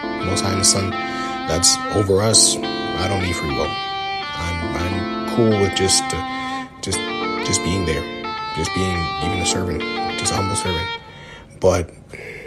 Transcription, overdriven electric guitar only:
\new Staff \with { instrumentName = "Overdriven electric guitar" } { \time 4/4 \key d \minor \tempo 4 = 105 d'16 a4~ a16 c'2 r8 | r8 g'4 c''8 g'16 g'4 d'8.~ | d'16 a4~ a16 c'2 r8 | f'16 g'16 a'16 c''4. a'16 a'8 g'8 g'8~ |
g'8 r8 f'16 g'16 f'16 g'16 a'8 bes'8 r4 | }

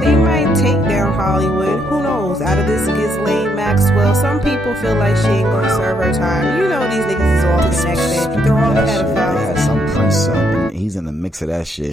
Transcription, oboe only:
\new Staff \with { instrumentName = "Oboe" } { \time 3/4 \key d \major \tempo 4 = 152 e'8 fis'8 cis''8 b'8 a'8 cis''8 | d''2~ d''8 r8 | e'8 fis'8 d''8 cis''8 b'8 a'8 | g'8 a'8 b'8 a'8 g'4 |
e'8 fis'8 cis''8 b'8 a'8 g'8 | fis'8 g'8 a'8 g'8 fis'4 | fis'8 g'8 e''8 d''8 cis''8 b'8 | g'8 a'8 fis''8 e''8 d''8 cis''8 |
e'8 fis'8 cis''8 b'8 a'8 cis''8 | }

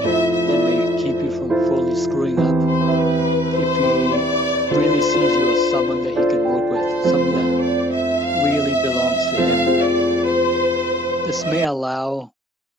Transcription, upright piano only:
<<
  \new Staff \with { instrumentName = "Upright piano" } { \time 4/4 \key f \lydian \tempo 4 = 103 << { r1 | r1 | r2 r8 d''8 g''8 a''8 | r1 |
r1 | } \\ { <e' f' a' c''>8 r16 <e' f' a' d''>4. r16 <e' f' a' c''>4~ <e' f' a' c''>16 r16 | <c' e' g' c''>8 r16 <c' e' g' b' e''>4. r16 <c' e' g' c''>4~ <c' e' g' c''>16 r16 | <d' f' a' c''>8 r16 <d' f' a' c''>4. r16 <d' f' a' c''>4~ <d' f' a' c''>16 r16 | <c' f' a' c''>8 <c' f' a' c''>4. r2 |
<c' f' a' c''>8 <c' f' aes' a' c''>4. r2 | } >> }
  \new Staff \with { instrumentName = "Upright piano" } { \clef bass \time 4/4 \key f \lydian <f,, f,>1 | <e, e>1 | <d, d>1 | <f,, f,>1 |
<f,, f,>1 | }
>>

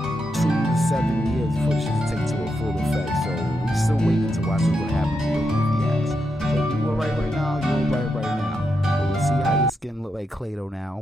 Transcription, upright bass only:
\new Staff \with { instrumentName = "Upright bass" } { \clef bass \time 4/4 \key d \major \tempo 4 = 198 a,,4 a,,4 b,,4 cis,4 | d,2 a,,2 | d,2 cis,4 b,,4 | a,,2 e,,2 |
d,2 a,,2 | d,2 a,,2 | d,2 a,,2 | g,,4 d,4 cis,4 b,,4 | }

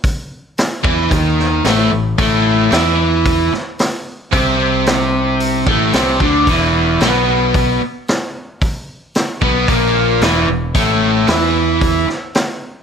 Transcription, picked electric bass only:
\new Staff \with { instrumentName = "Picked electric bass" } { \clef bass \time 4/4 \key e \dorian \tempo 4 = 112 r4. e,8 dis,4 a,,8 a,,8 | a,,4 e,4. r4. | c,2~ c,8 a,,8 c,8 d,8 | e,,4 b,,4. r4. |
r4. b,,8 bes,,4 e,,8 e,,8 | a,,4 e,4. r4. | }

